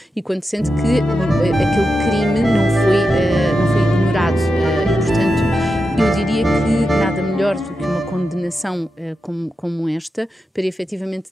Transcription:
0.59 1.25 D2 medium
0.59 1.25 D3 medium
0.59 1.25 F3 medium
0.59 1.26 A3 soft
0.59 1.52 E4 medium
0.59 1.26 E4 medium
1.08 1.13 A4 medium
1.19 1.24 C#5 medium
1.28 1.47 A1 medium
1.28 1.48 A1 medium
1.28 1.48 A2 medium
1.28 1.48 D3 medium
1.28 1.48 F3 medium
1.28 1.48 A3 medium
1.28 1.48 E4 medium
1.28 1.40 D5 medium
1.50 1.70 G1 medium
1.50 1.70 G2 medium
1.50 1.69 D3 medium
1.50 1.70 G3 medium
1.50 1.70 A#3 soft
1.50 2.43 D4 medium
1.50 1.70 G4 medium
1.50 2.21 G5 medium
1.73 2.37 D2 medium
1.73 2.38 D2 medium
1.73 2.37 D3 medium
1.73 2.37 G3 medium
1.73 2.38 A#3 medium
1.73 2.38 G4 medium
2.21 2.30 F5 medium
2.39 3.04 A1 medium
2.39 3.04 A2 medium
2.39 3.04 C#3 medium
2.39 3.04 E3 soft
2.39 3.05 A3 medium
2.39 3.05 E4 medium
2.39 3.30 G4 medium
2.43 2.77 E5 medium
2.76 3.09 D5 medium
3.07 3.26 E1 medium
3.07 3.26 E2 medium
3.07 3.26 C#3 medium
3.07 3.26 E3 medium
3.07 3.27 A3 medium
3.07 3.26 E4 medium
3.07 3.19 E5 medium
3.29 3.48 D2 medium
3.29 3.48 D3 medium
3.29 3.48 F3 medium
3.29 3.48 A3 medium
3.29 3.48 E4 medium
3.29 4.19 F4 medium
3.29 3.37 D5 medium
3.36 3.43 C#5 medium
3.44 3.92 D5 medium
3.50 4.14 A1 medium
3.50 4.15 A1 medium
3.50 4.15 A2 medium
3.50 4.14 D3 medium
3.50 4.15 F3 soft
3.50 4.15 A3 soft
3.55 4.16 E5 medium
4.17 4.81 E2 medium
4.17 4.83 E2 medium
4.17 4.82 E3 medium
4.17 4.82 G3 medium
4.17 4.83 A#3 medium
4.17 5.07 G4 medium
4.17 4.83 G4 medium
4.63 4.68 A#4 medium
4.75 4.80 D5 medium
4.84 5.04 A#1 medium
4.84 5.04 A#2 medium
4.84 5.04 E3 medium
4.84 5.04 G3 medium
4.84 5.04 A#3 medium
4.84 5.04 G4 medium
4.84 4.96 E5 medium
5.07 5.26 A1 medium
5.07 5.26 A2 medium
5.07 5.26 E3 medium
5.07 5.26 A3 medium
5.07 5.26 C#4 medium
5.07 5.93 E4 medium
5.07 5.26 G4 medium
5.07 5.54 A5 medium
5.29 5.73 E1 medium
5.29 5.94 E1 medium
5.29 5.94 E2 medium
5.29 5.93 E3 medium
5.29 5.94 A3 medium
5.29 5.95 C#4 medium
5.34 5.95 G4 medium
5.52 5.94 G5 medium
5.74 5.96 C2 medium
5.81 5.86 B1 soft
5.81 5.91 C2 medium
5.91 5.97 C#2 medium
5.96 6.13 D2 medium
5.96 6.12 A2 medium
5.96 6.12 D3 medium
5.96 6.12 F3 medium
5.96 7.29 D4 medium
5.96 6.12 A4 medium
5.96 6.12 D5 medium
5.96 6.12 F5 medium
6.42 6.59 D2 medium
6.42 6.56 A2 medium
6.42 6.57 D3 medium
6.42 6.57 F3 medium
6.42 6.58 A4 medium
6.42 6.58 D5 medium
6.42 6.57 F5 medium
6.87 7.05 D2 medium
6.87 7.03 A2 medium
6.87 7.03 D3 medium
6.87 7.03 F3 medium
6.87 7.03 A4 medium
6.87 7.03 D5 medium
6.87 7.03 F5 medium
7.32 7.76 C#4 medium
7.78 7.99 D2 soft
7.78 7.99 A3 soft
7.78 7.99 D4 soft
7.78 8.00 F4 medium
7.78 7.99 F4 soft
7.78 8.02 D5 medium

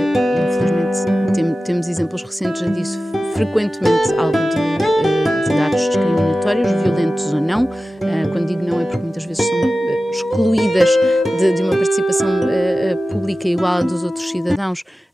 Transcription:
0.00 0.54 D3 medium
0.00 0.36 G3 soft
0.00 0.13 D4 medium
0.15 2.22 B3 medium
0.36 0.61 G3 soft
0.60 1.24 C3 medium
0.60 1.06 G3 soft
1.07 1.28 G3 soft
1.28 1.93 G3 medium
1.97 2.62 G2 medium
2.44 3.34 E4 soft
2.67 3.32 G3 medium
3.14 3.36 G4 soft
3.35 4.01 G2 medium
3.35 3.85 D4 soft
3.83 4.33 B3 soft
3.83 4.07 A4 loud
4.05 4.71 D3 medium
4.05 4.31 G4 medium
4.34 4.55 E4 medium
4.56 4.78 D4 medium
4.76 5.41 D2 medium
4.76 5.01 A4 loud
5.04 5.25 G4 medium
5.25 5.47 E4 loud
5.46 6.10 D3 medium
5.50 5.71 D4 medium
5.72 7.79 B3 medium
5.94 6.17 G3 soft
6.17 6.81 G2 medium
6.17 6.64 G3 medium
6.64 8.01 G3 soft
6.85 7.50 D3 medium
7.55 8.19 D2 medium
8.01 10.80 G3 soft
8.24 8.89 D3 medium
8.71 8.94 B3 soft
8.94 9.58 C3 medium
9.39 10.33 A#4 loud
9.62 10.27 C4 medium
10.32 10.97 G2 medium
10.32 10.55 C5 medium
10.58 10.79 A#4 medium
10.80 11.69 E4 soft
10.80 11.25 C5 loud
11.02 11.66 C4 medium
11.25 11.71 A#4 medium
11.72 12.37 C3 medium
11.72 13.80 G4 medium
12.20 13.57 E4 soft
12.42 13.06 C4 medium
13.11 13.76 G2 medium
13.58 14.48 E4 soft
13.81 14.46 C4 medium
14.50 14.56 G2 medium
14.50 14.56 D4 soft

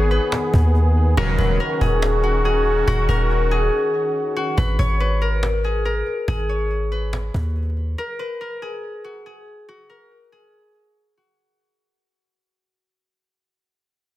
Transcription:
0.00 0.19 G#1 loud
0.00 1.13 D#3 medium
0.00 1.14 B3 medium
0.00 1.14 G#4 medium
0.00 1.75 G#4 loud
0.00 0.17 A#4 medium
0.00 1.60 C#5 medium
0.11 1.23 B4 medium
0.11 cajon slap soft
0.32 cajon slap loud
0.54 1.15 D#2 loud
0.54 cajon bass medium
0.68 cajon slap soft
0.75 cajon slap soft
1.17 1.38 D#1 loud
1.17 1.58 D#2 loud
1.17 1.58 A#2 loud
1.17 1.58 C#3 loud
1.17 4.54 D#3 medium
1.17 1.58 F#3 loud
1.17 1.58 G#3 loud
1.17 1.58 C#4 loud
1.17 4.54 C#4 medium
1.17 4.54 F#4 medium
1.17 1.44 A#4 loud
1.17 cajon bass loud
1.38 1.59 D#1 loud
1.38 1.66 B4 medium
1.38 cajon bass loud
1.60 3.08 A#4 medium
1.60 cajon slap soft
1.81 2.84 D#1 loud
1.81 2.45 G#4 medium
1.81 cajon bass medium
2.02 cajon slap loud
2.24 2.87 F#4 medium
2.24 cajon slap soft
2.45 3.51 G#4 medium
2.45 cajon slap soft
2.66 cajon slap soft
2.88 3.08 D#1 loud
2.88 4.36 F#4 loud
2.88 cajon bass loud
3.09 3.70 D#1 loud
3.09 4.63 A#4 medium
3.09 cajon bass loud
3.30 cajon slap soft
3.51 5.64 G#4 medium
3.51 cajon slap soft
4.36 6.80 F#4 medium
4.57 4.78 G#1 loud
4.57 5.00 B4 medium
4.57 cajon bass loud
4.79 6.03 G#1 loud
4.79 6.49 C#5 medium
4.79 cajon bass loud
5.00 5.28 B4 medium
5.00 cajon slap soft
5.22 5.85 A#4 medium
5.43 cajon slap loud
5.64 6.28 G#4 medium
5.64 cajon slap soft
5.85 6.98 A#4 medium
5.85 cajon slap soft
6.07 cajon slap soft
6.28 7.30 G#1 loud
6.28 8.55 G#4 loud
6.28 cajon bass loud
6.49 8.41 C#5 medium
6.71 cajon slap soft
6.92 8.04 B4 medium
6.92 cajon slap soft
7.13 cajon slap loud
7.34 7.96 D#2 loud
7.34 cajon bass medium
7.49 cajon slap soft
7.56 cajon slap soft
7.63 cajon slap soft
7.70 cajon slap soft
7.77 cajon slap soft
7.98 8.25 A#4 loud
8.19 8.47 B4 medium
8.41 9.89 A#4 medium
8.62 9.26 G#4 medium
9.04 9.68 F#4 medium
9.26 10.32 G#4 medium
9.69 11.17 F#4 loud
9.90 12.02 A#4 medium
10.32 12.60 G#4 medium
11.17 13.61 F#4 medium

